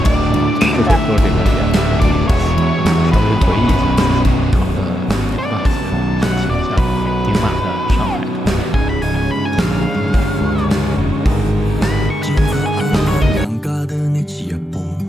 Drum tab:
RD |x-x-x-x-x-x-x-x-|x-x-x-x-x-x-x-x-|----------------|----------------|
HH |----------------|----------------|o---o---o---o---|o---o---o---o---|
SD |----o-------o---|----o-------o---|----o-------o---|----o-------o---|
BD |o-----o-o-o---o-|o-----o-o-o---o-|o-------o-------|o-------o-----o-|

RD |----------------|----------------|
HH |o---o---o---o---|o---o---o---o---|
SD |----o------oo---|----o-------o---|
BD |--------o-------|o-------o-----o-|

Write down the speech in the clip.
可能从这首歌里边也可以啊稍微回忆一下自己美好的童年吧。所以我们就听一下顶马的《上海童年》。今朝阿拉两家头拿起一把